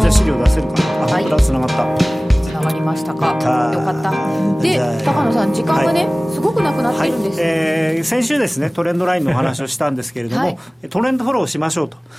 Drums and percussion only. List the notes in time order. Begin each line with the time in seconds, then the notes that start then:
0.16 kick, closed hi-hat
0.46 kick, closed hi-hat
0.76 cross-stick, snare, closed hi-hat
1.08 closed hi-hat
1.38 kick, closed hi-hat
1.68 closed hi-hat
2.00 cross-stick, snare, closed hi-hat
2.30 kick, closed hi-hat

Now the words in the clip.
じゃあ資料出せるかな？あはい本当だつながったつながりましたやかったー。よかった。で高野さん時間がね、はいすごくなくなってるんです、えー先週ですねトレンドラインのお話をしたんですけれども、はい。トレンドフォローしましょうと。